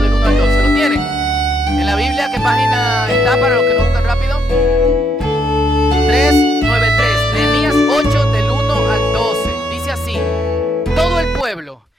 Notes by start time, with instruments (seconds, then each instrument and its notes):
Already playing: upright bass G1, steel-string acoustic guitar G2, fiddle D5
0.24 steel-string acoustic guitar G3 B3 D4 G4, fiddle E5
0.59 steel-string acoustic guitar D4 G4
0.96 upright bass D2, steel-string acoustic guitar F#2, fiddle F#5
1.67 steel-string acoustic guitar G2, fiddle G5
2.37 upright bass A1, steel-string acoustic guitar A2, fiddle A5
2.73 fiddle F#5
3.08 steel-string acoustic guitar E3 B3 C#4 E4, fiddle E5
3.78 upright bass E1, steel-string acoustic guitar E2, fiddle C#5
4.49 steel-string acoustic guitar E3 B3 C#4 E4
4.85 steel-string acoustic guitar C#4 E4
5.19 upright bass D2, steel-string acoustic guitar D3, fiddle A4
5.90 steel-string acoustic guitar D3 A3 D4 F#4, fiddle F#5
6.25 steel-string acoustic guitar D4 F#4
6.61 upright bass A1, steel-string acoustic guitar A2, fiddle E5
6.98 fiddle D5
7.32 steel-string acoustic guitar D3 A3 D4 F#4, fiddle D5
7.68 steel-string acoustic guitar D4 F#4, fiddle D5
8.04 upright bass A1, steel-string acoustic guitar A2, fiddle C#5
8.74 steel-string acoustic guitar E3 A3 C#4 E4
9.45 upright bass E2, steel-string acoustic guitar E2
10.14 steel-string acoustic guitar E3 A3 C#4 E4
10.86 upright bass E1, steel-string acoustic guitar E2, fiddle B4